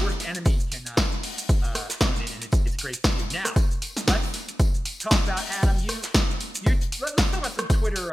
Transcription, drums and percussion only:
0.09 maracas
0.20 snare, open hi-hat, tambourine
0.35 closed hi-hat, maracas
0.45 kick, closed hi-hat, tambourine, maracas
0.60 maracas
0.71 open hi-hat, tambourine
0.86 closed hi-hat, maracas
0.97 kick, snare, closed hi-hat, tambourine, maracas
1.12 maracas
1.23 open hi-hat
1.38 closed hi-hat, maracas
1.49 kick, closed hi-hat, tambourine, maracas
1.64 maracas
1.75 cross-stick, open hi-hat, tambourine
1.90 snare, closed hi-hat, maracas
2.01 kick, snare, closed hi-hat, tambourine, maracas
2.16 snare, maracas
2.27 open hi-hat, tambourine
2.42 closed hi-hat, maracas
2.52 kick, closed hi-hat, tambourine, maracas
2.67 closed hi-hat, maracas
2.79 open hi-hat, tambourine
2.93 closed hi-hat, maracas
3.04 kick, snare, closed hi-hat, tambourine, maracas
3.19 closed hi-hat, maracas
3.30 open hi-hat, tambourine
3.45 cross-stick, closed hi-hat, maracas
3.56 kick, closed hi-hat, tambourine, maracas
3.71 maracas
3.82 open hi-hat, tambourine
3.97 snare, closed hi-hat, maracas
4.08 kick, snare, closed hi-hat, tambourine, maracas
4.23 maracas
4.34 snare, open hi-hat, tambourine
4.49 closed hi-hat, maracas
4.59 kick, closed hi-hat, tambourine, maracas
4.75 maracas
4.85 open hi-hat, tambourine
5.00 closed hi-hat, maracas
5.11 kick, snare, closed hi-hat, tambourine, maracas
5.26 maracas
5.37 open hi-hat
5.52 closed hi-hat, maracas
5.63 kick, closed hi-hat, tambourine, maracas
5.78 maracas
5.89 cross-stick, open hi-hat, tambourine
6.03 snare, closed hi-hat, maracas
6.14 kick, snare, closed hi-hat, tambourine, maracas
6.30 snare, maracas
6.40 open hi-hat, tambourine
6.55 closed hi-hat, maracas
6.66 kick, closed hi-hat, tambourine, maracas
6.81 closed hi-hat, maracas
6.92 open hi-hat, tambourine
7.07 closed hi-hat, maracas
7.18 kick, snare, closed hi-hat, tambourine, maracas
7.33 closed hi-hat, maracas
7.44 open hi-hat, tambourine
7.58 cross-stick, closed hi-hat, maracas
7.70 kick, closed hi-hat, tambourine, maracas
7.84 maracas
7.96 open hi-hat, tambourine

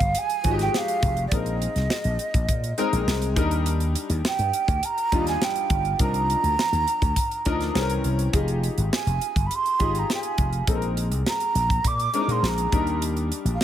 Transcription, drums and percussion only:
0.00 kick, closed hi-hat
0.15 closed hi-hat
0.30 closed hi-hat
0.44 kick, closed hi-hat
0.59 snare, closed hi-hat
0.74 snare
0.88 closed hi-hat
1.03 kick, closed hi-hat
1.17 closed hi-hat
1.31 kick, closed hi-hat
1.46 closed hi-hat
1.62 closed hi-hat
1.76 snare, closed hi-hat
1.90 snare
2.04 closed hi-hat
2.19 closed hi-hat
2.34 kick, closed hi-hat
2.49 kick, closed hi-hat
2.64 closed hi-hat
2.78 closed hi-hat
2.93 closed hi-hat
3.08 snare
3.22 closed hi-hat
3.36 kick, closed hi-hat
3.51 closed hi-hat
3.66 closed hi-hat
3.80 closed hi-hat
3.95 closed hi-hat
4.10 closed hi-hat
4.25 snare
4.39 closed hi-hat
4.53 closed hi-hat
4.68 kick, closed hi-hat
4.83 closed hi-hat
4.98 closed hi-hat
5.12 kick, closed hi-hat
5.27 snare, closed hi-hat
5.42 snare
5.56 closed hi-hat
5.70 kick, closed hi-hat
5.85 closed hi-hat
5.99 kick, closed hi-hat
6.14 closed hi-hat
6.30 closed hi-hat
6.44 closed hi-hat
6.59 snare
6.73 closed hi-hat
6.88 closed hi-hat
7.02 kick, closed hi-hat
7.16 kick, closed hi-hat
7.31 closed hi-hat
7.45 kick, closed hi-hat
7.61 snare, closed hi-hat
7.75 snare
7.90 closed hi-hat
8.04 closed hi-hat
8.19 closed hi-hat
8.33 kick, closed hi-hat
8.48 closed hi-hat
8.63 closed hi-hat
8.78 closed hi-hat
8.93 snare
9.07 closed hi-hat
9.21 closed hi-hat
9.36 kick, closed hi-hat
9.51 closed hi-hat
9.66 closed hi-hat
9.80 kick, closed hi-hat
9.95 closed hi-hat
10.10 snare
10.23 closed hi-hat
10.38 kick, closed hi-hat
10.53 closed hi-hat
10.67 kick, closed hi-hat
10.82 closed hi-hat
10.97 closed hi-hat
11.12 closed hi-hat
11.26 snare
11.40 closed hi-hat
11.55 closed hi-hat
11.70 kick, closed hi-hat
11.84 kick, closed hi-hat
11.99 closed hi-hat
12.14 closed hi-hat
12.29 closed hi-hat
12.44 snare
12.58 closed hi-hat
12.72 kick, closed hi-hat
12.87 closed hi-hat
13.02 closed hi-hat
13.17 closed hi-hat
13.32 closed hi-hat
13.46 closed hi-hat

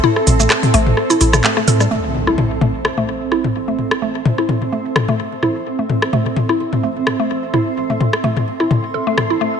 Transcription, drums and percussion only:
0.04 high tom
0.16 cross-stick
0.27 open hi-hat, mid tom, shaker
0.40 high tom, shaker
0.50 cross-stick, clap
0.63 open hi-hat, mid tom
0.74 open hi-hat
0.87 high tom
0.97 cross-stick
1.10 open hi-hat, shaker
1.21 open hi-hat, high tom, shaker
1.33 cross-stick, mid tom, shaker
1.44 clap
1.57 cross-stick
1.68 open hi-hat, high tom, shaker
1.80 cross-stick, shaker
2.15 open hi-hat, high tom
2.27 cross-stick
2.38 mid tom
2.51 open hi-hat
2.61 open hi-hat, mid tom, high tom
2.85 cross-stick
2.98 open hi-hat, high tom, shaker
3.08 open hi-hat
3.32 cross-stick
3.44 high tom
3.55 open hi-hat, shaker
3.68 shaker
3.79 high tom
3.91 cross-stick
4.02 open hi-hat, shaker
4.15 shaker
4.26 mid tom, high tom
4.38 cross-stick, open hi-hat
4.49 open hi-hat, mid tom
4.62 high tom
4.85 open hi-hat, shaker
4.96 cross-stick, mid tom
5.08 high tom
5.43 cross-stick, open hi-hat, high tom, shaker
5.55 shaker
5.90 open hi-hat, high tom
6.02 cross-stick
6.13 mid tom
6.26 open hi-hat, high tom
6.36 open hi-hat, mid tom
6.49 cross-stick
6.73 open hi-hat, high tom, shaker
6.83 open hi-hat, shaker
7.07 cross-stick, high tom
7.30 open hi-hat, shaker
7.43 shaker
7.54 cross-stick, high tom
7.77 open hi-hat, shaker
7.90 high tom, shaker
8.01 mid tom
8.13 cross-stick
8.24 open hi-hat, mid tom
8.37 high tom
8.60 cross-stick, open hi-hat, shaker
8.71 open hi-hat, mid tom, high tom, shaker
9.18 cross-stick, high tom
9.30 shaker

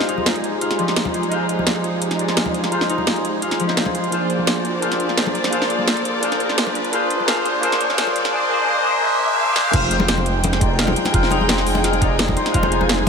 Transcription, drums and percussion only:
0.00 snare
0.09 closed hi-hat
0.18 high conga
0.26 snare, closed hi-hat
0.36 closed hi-hat
0.44 closed hi-hat
0.61 closed hi-hat
0.71 snare, closed hi-hat
0.79 closed hi-hat
0.88 snare
0.96 snare, closed hi-hat
1.05 high conga
1.14 closed hi-hat
1.23 closed hi-hat
1.32 closed hi-hat
1.49 closed hi-hat
1.59 high conga
1.67 snare, closed hi-hat
1.84 closed hi-hat
2.02 closed hi-hat
2.11 snare, closed hi-hat
2.19 closed hi-hat
2.28 snare
2.37 snare, closed hi-hat
2.46 high conga
2.54 closed hi-hat
2.64 snare, closed hi-hat
2.72 closed hi-hat
2.81 snare
2.90 closed hi-hat
2.98 high conga
3.07 snare, closed hi-hat
3.16 closed hi-hat
3.25 closed hi-hat
3.42 closed hi-hat
3.51 snare, closed hi-hat
3.60 closed hi-hat
3.69 snare
3.77 snare, closed hi-hat
3.86 high conga
3.95 closed hi-hat
4.04 closed hi-hat
4.12 closed hi-hat
4.30 closed hi-hat
4.39 high conga
4.47 snare, closed hi-hat
4.65 closed hi-hat
4.82 closed hi-hat
4.92 snare, closed hi-hat
5.00 closed hi-hat
5.09 snare
5.18 snare, closed hi-hat
5.26 high conga
5.35 closed hi-hat
5.44 snare, closed hi-hat
5.53 closed hi-hat
5.62 snare
5.70 closed hi-hat
5.79 high conga
5.88 snare, closed hi-hat
5.97 closed hi-hat
6.05 closed hi-hat
6.23 closed hi-hat
6.32 snare, closed hi-hat
6.40 closed hi-hat
6.49 snare
6.58 snare, closed hi-hat
6.67 high conga
6.75 closed hi-hat
6.85 closed hi-hat
6.93 closed hi-hat
7.10 closed hi-hat
7.20 high conga
7.28 snare, closed hi-hat
7.46 closed hi-hat
7.63 closed hi-hat
7.72 snare, closed hi-hat
7.81 closed hi-hat
7.90 snare
7.98 snare, closed hi-hat
8.07 high conga
8.16 closed hi-hat
8.25 snare, closed hi-hat
9.56 snare
9.73 kick, closed hi-hat, crash, muted conga
9.91 closed hi-hat
10.00 muted conga, high conga
10.08 snare, closed hi-hat
10.18 muted conga
10.26 closed hi-hat
10.44 closed hi-hat, muted conga
10.53 snare, closed hi-hat
10.61 kick, closed hi-hat, muted conga
10.79 snare, closed hi-hat
10.87 muted conga, high conga
10.96 closed hi-hat
11.05 snare, closed hi-hat, muted conga
11.14 kick, closed hi-hat
11.23 snare
11.31 closed hi-hat, muted conga
11.41 high conga
11.49 snare, closed hi-hat, muted conga
11.58 snare
11.66 open hi-hat
11.75 muted conga
11.84 snare, closed hi-hat
11.93 closed hi-hat, muted conga
12.02 kick, closed hi-hat
12.19 snare, closed hi-hat, muted conga
12.28 kick, high conga
12.37 closed hi-hat, muted conga
12.46 snare, closed hi-hat
12.54 kick, closed hi-hat
12.63 muted conga
12.72 closed hi-hat
12.81 muted conga, high conga
12.89 snare, closed hi-hat

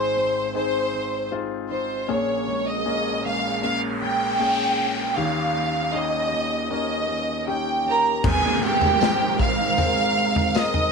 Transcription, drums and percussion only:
8.24 kick, floor tom, crash
8.63 tambourine
8.81 floor tom, tambourine
9.01 snare, tambourine
9.39 kick, tambourine
9.78 floor tom, tambourine
9.97 tambourine
10.36 floor tom
10.55 snare, tambourine
10.74 floor tom, tambourine

